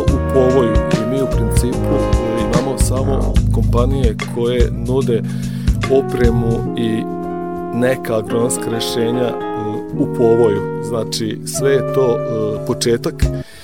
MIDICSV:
0, 0, Header, 1, 9, 480
1, 0, Start_track
1, 0, Tempo, 821918
1, 44, Time_signature, 4, 2, 24, 8
1, 7841, End_track
2, 0, Start_track
2, 0, Title_t, "Flugelhorn"
2, 0, Program_c, 0, 56
2, 0, Note_on_c, 0, 72, 90
2, 63, Note_on_c, 0, 73, 114
2, 72, Note_off_c, 0, 72, 0
2, 544, Note_on_c, 0, 75, 90
2, 553, Note_off_c, 0, 73, 0
2, 778, Note_on_c, 0, 70, 84
2, 787, Note_off_c, 0, 75, 0
2, 1011, Note_off_c, 0, 70, 0
2, 1017, Note_on_c, 0, 72, 85
2, 1707, Note_off_c, 0, 72, 0
2, 3415, Note_on_c, 0, 66, 90
2, 3896, Note_on_c, 0, 65, 80
2, 3905, Note_off_c, 0, 66, 0
2, 4824, Note_on_c, 0, 67, 56
2, 4833, Note_off_c, 0, 65, 0
2, 4859, Note_on_c, 0, 68, 76
2, 4868, Note_off_c, 0, 67, 0
2, 5091, Note_off_c, 0, 68, 0
2, 5096, Note_on_c, 0, 68, 76
2, 5787, Note_off_c, 0, 68, 0
2, 5820, Note_on_c, 0, 70, 89
2, 6509, Note_off_c, 0, 70, 0
2, 6742, Note_on_c, 0, 76, 66
2, 6774, Note_on_c, 0, 74, 92
2, 6782, Note_off_c, 0, 76, 0
2, 7489, Note_off_c, 0, 74, 0
2, 7841, End_track
3, 0, Start_track
3, 0, Title_t, "Hollow-body jazz guitar"
3, 0, Program_c, 1, 26
3, 4850, Note_on_c, 1, 60, 61
3, 4854, Note_on_c, 1, 53, 52
3, 4991, Note_off_c, 1, 60, 0
3, 4994, Note_off_c, 1, 53, 0
3, 5004, Note_on_c, 1, 63, 58
3, 5008, Note_on_c, 1, 58, 44
3, 5084, Note_off_c, 1, 63, 0
3, 5086, Note_off_c, 1, 58, 0
3, 5095, Note_on_c, 1, 65, 72
3, 5099, Note_on_c, 1, 60, 59
3, 5234, Note_off_c, 1, 65, 0
3, 5236, Note_off_c, 1, 60, 0
3, 5246, Note_on_c, 1, 63, 63
3, 5249, Note_on_c, 1, 58, 58
3, 5325, Note_off_c, 1, 63, 0
3, 5326, Note_off_c, 1, 58, 0
3, 5334, Note_on_c, 1, 65, 58
3, 5339, Note_on_c, 1, 60, 53
3, 5474, Note_off_c, 1, 65, 0
3, 5476, Note_off_c, 1, 60, 0
3, 5492, Note_on_c, 1, 63, 45
3, 5493, Note_on_c, 1, 68, 49
3, 5795, Note_off_c, 1, 68, 0
3, 5796, Note_off_c, 1, 63, 0
3, 7841, End_track
4, 0, Start_track
4, 0, Title_t, "Tine electric piano"
4, 0, Program_c, 2, 4
4, 0, Control_c, 2, 64, 127
4, 38, Note_on_c, 2, 51, 65
4, 46, Note_on_c, 2, 63, 54
4, 52, Control_c, 2, 64, 0
4, 54, Note_on_c, 2, 66, 59
4, 62, Note_on_c, 2, 73, 71
4, 136, Control_c, 2, 64, 127
4, 982, Note_off_c, 2, 51, 0
4, 986, Note_off_c, 2, 63, 0
4, 990, Note_off_c, 2, 66, 0
4, 994, Note_off_c, 2, 73, 0
4, 996, Note_on_c, 2, 56, 62
4, 1004, Note_on_c, 2, 63, 57
4, 1011, Note_on_c, 2, 66, 59
4, 1012, Control_c, 2, 64, 0
4, 1017, Note_on_c, 2, 72, 76
4, 1102, Control_c, 2, 64, 127
4, 1941, Note_off_c, 2, 56, 0
4, 1945, Note_off_c, 2, 63, 0
4, 1948, Note_off_c, 2, 66, 0
4, 1951, Note_off_c, 2, 72, 0
4, 1967, Note_on_c, 2, 48, 52
4, 1970, Control_c, 2, 64, 0
4, 1972, Note_on_c, 2, 54, 49
4, 1975, Note_on_c, 2, 58, 58
4, 2085, Control_c, 2, 64, 127
4, 2309, Note_off_c, 2, 48, 0
4, 2311, Note_off_c, 2, 54, 0
4, 2313, Note_off_c, 2, 58, 0
4, 2930, Note_on_c, 2, 48, 44
4, 2933, Note_on_c, 2, 54, 43
4, 2934, Note_on_c, 2, 58, 49
4, 3144, Note_off_c, 2, 48, 0
4, 3145, Note_off_c, 2, 54, 0
4, 3146, Note_off_c, 2, 58, 0
4, 3874, Note_on_c, 2, 53, 50
4, 3884, Note_on_c, 2, 60, 47
4, 3889, Note_on_c, 2, 63, 46
4, 3891, Control_c, 2, 64, 0
4, 3895, Note_on_c, 2, 68, 56
4, 4005, Control_c, 2, 64, 127
4, 5776, Note_off_c, 2, 53, 0
4, 5780, Note_off_c, 2, 60, 0
4, 5783, Note_off_c, 2, 63, 0
4, 5786, Note_off_c, 2, 68, 0
4, 5797, Note_on_c, 2, 51, 52
4, 5803, Note_on_c, 2, 58, 46
4, 5811, Control_c, 2, 64, 0
4, 5811, Note_on_c, 2, 61, 49
4, 5820, Note_on_c, 2, 66, 56
4, 5926, Control_c, 2, 64, 127
4, 6741, Note_off_c, 2, 51, 0
4, 6744, Note_off_c, 2, 58, 0
4, 6748, Note_off_c, 2, 61, 0
4, 6753, Note_off_c, 2, 66, 0
4, 6763, Note_on_c, 2, 50, 52
4, 6767, Note_on_c, 2, 60, 49
4, 6770, Control_c, 2, 64, 0
4, 6778, Note_on_c, 2, 66, 50
4, 6785, Note_on_c, 2, 68, 56
4, 6879, Control_c, 2, 64, 127
4, 7704, Note_off_c, 2, 50, 0
4, 7706, Note_off_c, 2, 60, 0
4, 7712, Note_off_c, 2, 66, 0
4, 7715, Note_off_c, 2, 68, 0
4, 7720, Note_on_c, 2, 49, 66
4, 7728, Note_on_c, 2, 60, 59
4, 7733, Control_c, 2, 64, 0
4, 7735, Note_on_c, 2, 65, 57
4, 7741, Note_on_c, 2, 75, 70
4, 7820, Control_c, 2, 64, 127
4, 7841, Note_off_c, 2, 49, 0
4, 7841, Note_off_c, 2, 60, 0
4, 7841, Note_off_c, 2, 65, 0
4, 7841, Note_off_c, 2, 75, 0
4, 7841, End_track
5, 0, Start_track
5, 0, Title_t, "Horn section"
5, 0, Program_c, 3, 61
5, 43, Note_on_c, 3, 63, 61
5, 44, Note_on_c, 3, 58, 62
5, 44, Note_on_c, 3, 70, 67
5, 45, Note_on_c, 3, 54, 64
5, 749, Note_off_c, 3, 58, 0
5, 749, Note_off_c, 3, 63, 0
5, 749, Note_off_c, 3, 70, 0
5, 750, Note_off_c, 3, 54, 0
5, 1004, Note_on_c, 3, 56, 77
5, 1004, Note_on_c, 3, 68, 84
5, 1006, Note_on_c, 3, 60, 73
5, 1007, Note_on_c, 3, 51, 77
5, 1710, Note_off_c, 3, 56, 0
5, 1710, Note_off_c, 3, 60, 0
5, 1710, Note_off_c, 3, 68, 0
5, 1711, Note_off_c, 3, 51, 0
5, 7841, End_track
6, 0, Start_track
6, 0, Title_t, "Tonewheel organ"
6, 0, Program_c, 4, 16
6, 0, Note_on_c, 4, 63, 70
6, 40, Note_on_c, 4, 58, 61
6, 43, Note_on_c, 4, 54, 53
6, 992, Note_off_c, 4, 58, 0
6, 994, Note_off_c, 4, 54, 0
6, 1004, Note_on_c, 4, 48, 70
6, 1008, Note_on_c, 4, 54, 61
6, 1008, Note_on_c, 4, 56, 65
6, 1941, Note_off_c, 4, 63, 0
6, 1954, Note_off_c, 4, 48, 0
6, 1956, Note_off_c, 4, 54, 0
6, 1956, Note_off_c, 4, 56, 0
6, 7841, End_track
7, 0, Start_track
7, 0, Title_t, "Upright bass"
7, 0, Program_c, 5, 32
7, 50, Note_on_c, 5, 39, 96
7, 356, Note_off_c, 5, 39, 0
7, 769, Note_on_c, 5, 34, 88
7, 956, Note_off_c, 5, 34, 0
7, 1011, Note_on_c, 5, 32, 95
7, 1197, Note_off_c, 5, 32, 0
7, 1403, Note_on_c, 5, 30, 86
7, 1470, Note_off_c, 5, 30, 0
7, 1642, Note_on_c, 5, 32, 92
7, 1709, Note_off_c, 5, 32, 0
7, 1733, Note_on_c, 5, 31, 93
7, 1919, Note_off_c, 5, 31, 0
7, 1967, Note_on_c, 5, 32, 105
7, 2274, Note_off_c, 5, 32, 0
7, 2690, Note_on_c, 5, 34, 80
7, 2877, Note_off_c, 5, 34, 0
7, 3317, Note_on_c, 5, 32, 80
7, 3386, Note_off_c, 5, 32, 0
7, 3647, Note_on_c, 5, 28, 77
7, 3835, Note_off_c, 5, 28, 0
7, 7725, Note_on_c, 5, 37, 69
7, 7841, Note_off_c, 5, 37, 0
7, 7841, End_track
8, 0, Start_track
8, 0, Title_t, "Muted upright bass strokes"
8, 1247, Note_on_c, 9, 29, 46
8, 1305, Note_off_c, 9, 29, 0
8, 3169, Note_on_c, 9, 29, 46
8, 3228, Note_off_c, 9, 29, 0
8, 7841, End_track
9, 0, Start_track
9, 0, Title_t, "Drums"
9, 43, Note_on_c, 9, 82, 66
9, 46, Note_on_c, 9, 36, 117
9, 46, Note_on_c, 9, 42, 83
9, 102, Note_off_c, 9, 82, 0
9, 104, Note_off_c, 9, 36, 0
9, 105, Note_off_c, 9, 42, 0
9, 199, Note_on_c, 9, 82, 43
9, 258, Note_off_c, 9, 82, 0
9, 291, Note_on_c, 9, 42, 82
9, 350, Note_off_c, 9, 42, 0
9, 436, Note_on_c, 9, 82, 37
9, 440, Note_on_c, 9, 36, 84
9, 441, Note_on_c, 9, 42, 41
9, 495, Note_off_c, 9, 82, 0
9, 498, Note_off_c, 9, 36, 0
9, 500, Note_off_c, 9, 42, 0
9, 531, Note_on_c, 9, 42, 83
9, 533, Note_on_c, 9, 26, 61
9, 533, Note_on_c, 9, 82, 61
9, 545, Note_on_c, 9, 38, 103
9, 589, Note_off_c, 9, 42, 0
9, 592, Note_off_c, 9, 26, 0
9, 592, Note_off_c, 9, 82, 0
9, 603, Note_off_c, 9, 38, 0
9, 679, Note_on_c, 9, 42, 31
9, 684, Note_on_c, 9, 82, 46
9, 738, Note_off_c, 9, 42, 0
9, 743, Note_off_c, 9, 82, 0
9, 766, Note_on_c, 9, 42, 72
9, 824, Note_off_c, 9, 42, 0
9, 913, Note_on_c, 9, 82, 52
9, 915, Note_on_c, 9, 36, 99
9, 916, Note_on_c, 9, 42, 41
9, 971, Note_off_c, 9, 82, 0
9, 974, Note_off_c, 9, 36, 0
9, 974, Note_off_c, 9, 42, 0
9, 1007, Note_on_c, 9, 42, 86
9, 1007, Note_on_c, 9, 82, 72
9, 1065, Note_off_c, 9, 42, 0
9, 1066, Note_off_c, 9, 82, 0
9, 1157, Note_on_c, 9, 42, 30
9, 1164, Note_on_c, 9, 82, 47
9, 1174, Note_on_c, 9, 38, 32
9, 1215, Note_off_c, 9, 42, 0
9, 1222, Note_off_c, 9, 82, 0
9, 1232, Note_off_c, 9, 38, 0
9, 1243, Note_on_c, 9, 36, 93
9, 1248, Note_on_c, 9, 42, 64
9, 1250, Note_on_c, 9, 82, 52
9, 1301, Note_off_c, 9, 36, 0
9, 1307, Note_off_c, 9, 42, 0
9, 1309, Note_off_c, 9, 82, 0
9, 1388, Note_on_c, 9, 82, 57
9, 1401, Note_on_c, 9, 42, 46
9, 1447, Note_off_c, 9, 82, 0
9, 1460, Note_off_c, 9, 42, 0
9, 1477, Note_on_c, 9, 42, 95
9, 1481, Note_on_c, 9, 26, 63
9, 1481, Note_on_c, 9, 82, 62
9, 1490, Note_on_c, 9, 38, 110
9, 1535, Note_off_c, 9, 42, 0
9, 1539, Note_off_c, 9, 26, 0
9, 1539, Note_off_c, 9, 82, 0
9, 1549, Note_off_c, 9, 38, 0
9, 1633, Note_on_c, 9, 82, 42
9, 1637, Note_on_c, 9, 42, 35
9, 1638, Note_on_c, 9, 36, 95
9, 1691, Note_off_c, 9, 82, 0
9, 1695, Note_off_c, 9, 42, 0
9, 1696, Note_off_c, 9, 36, 0
9, 1730, Note_on_c, 9, 42, 80
9, 1788, Note_off_c, 9, 42, 0
9, 1874, Note_on_c, 9, 82, 51
9, 1885, Note_on_c, 9, 42, 51
9, 1933, Note_off_c, 9, 82, 0
9, 1944, Note_off_c, 9, 42, 0
9, 1954, Note_on_c, 9, 82, 65
9, 1963, Note_on_c, 9, 42, 69
9, 1964, Note_on_c, 9, 36, 110
9, 2012, Note_off_c, 9, 82, 0
9, 2022, Note_off_c, 9, 36, 0
9, 2022, Note_off_c, 9, 42, 0
9, 2116, Note_on_c, 9, 82, 38
9, 2117, Note_on_c, 9, 42, 35
9, 2124, Note_on_c, 9, 37, 33
9, 2174, Note_off_c, 9, 82, 0
9, 2175, Note_off_c, 9, 42, 0
9, 2183, Note_off_c, 9, 37, 0
9, 2205, Note_on_c, 9, 42, 76
9, 2205, Note_on_c, 9, 82, 41
9, 2263, Note_off_c, 9, 42, 0
9, 2263, Note_off_c, 9, 82, 0
9, 2352, Note_on_c, 9, 82, 32
9, 2359, Note_on_c, 9, 36, 84
9, 2359, Note_on_c, 9, 42, 41
9, 2410, Note_off_c, 9, 82, 0
9, 2417, Note_off_c, 9, 36, 0
9, 2417, Note_off_c, 9, 42, 0
9, 2448, Note_on_c, 9, 42, 81
9, 2450, Note_on_c, 9, 26, 58
9, 2450, Note_on_c, 9, 82, 56
9, 2462, Note_on_c, 9, 37, 93
9, 2507, Note_off_c, 9, 42, 0
9, 2509, Note_off_c, 9, 26, 0
9, 2509, Note_off_c, 9, 82, 0
9, 2521, Note_off_c, 9, 37, 0
9, 2600, Note_on_c, 9, 42, 30
9, 2601, Note_on_c, 9, 82, 42
9, 2658, Note_off_c, 9, 42, 0
9, 2659, Note_off_c, 9, 82, 0
9, 2687, Note_on_c, 9, 36, 85
9, 2688, Note_on_c, 9, 42, 66
9, 2746, Note_off_c, 9, 36, 0
9, 2747, Note_off_c, 9, 42, 0
9, 2835, Note_on_c, 9, 82, 52
9, 2839, Note_on_c, 9, 42, 38
9, 2894, Note_off_c, 9, 82, 0
9, 2897, Note_off_c, 9, 42, 0
9, 2927, Note_on_c, 9, 42, 77
9, 2928, Note_on_c, 9, 82, 65
9, 2985, Note_off_c, 9, 42, 0
9, 2986, Note_off_c, 9, 82, 0
9, 3088, Note_on_c, 9, 82, 42
9, 3092, Note_on_c, 9, 37, 29
9, 3147, Note_off_c, 9, 82, 0
9, 3151, Note_off_c, 9, 37, 0
9, 3167, Note_on_c, 9, 82, 51
9, 3170, Note_on_c, 9, 42, 59
9, 3226, Note_off_c, 9, 82, 0
9, 3229, Note_off_c, 9, 42, 0
9, 3310, Note_on_c, 9, 82, 49
9, 3315, Note_on_c, 9, 36, 71
9, 3321, Note_on_c, 9, 42, 46
9, 3369, Note_off_c, 9, 82, 0
9, 3374, Note_off_c, 9, 36, 0
9, 3379, Note_off_c, 9, 42, 0
9, 3396, Note_on_c, 9, 42, 80
9, 3406, Note_on_c, 9, 26, 59
9, 3406, Note_on_c, 9, 82, 60
9, 3409, Note_on_c, 9, 37, 107
9, 3454, Note_off_c, 9, 42, 0
9, 3465, Note_off_c, 9, 26, 0
9, 3465, Note_off_c, 9, 82, 0
9, 3468, Note_off_c, 9, 37, 0
9, 3557, Note_on_c, 9, 82, 39
9, 3559, Note_on_c, 9, 42, 32
9, 3615, Note_off_c, 9, 82, 0
9, 3617, Note_off_c, 9, 42, 0
9, 3644, Note_on_c, 9, 36, 73
9, 3646, Note_on_c, 9, 42, 70
9, 3651, Note_on_c, 9, 82, 38
9, 3703, Note_off_c, 9, 36, 0
9, 3705, Note_off_c, 9, 42, 0
9, 3709, Note_off_c, 9, 82, 0
9, 3800, Note_on_c, 9, 82, 44
9, 3801, Note_on_c, 9, 42, 42
9, 3858, Note_off_c, 9, 82, 0
9, 3859, Note_off_c, 9, 42, 0
9, 7720, Note_on_c, 9, 42, 67
9, 7722, Note_on_c, 9, 36, 89
9, 7779, Note_off_c, 9, 42, 0
9, 7780, Note_off_c, 9, 36, 0
9, 7841, End_track
0, 0, End_of_file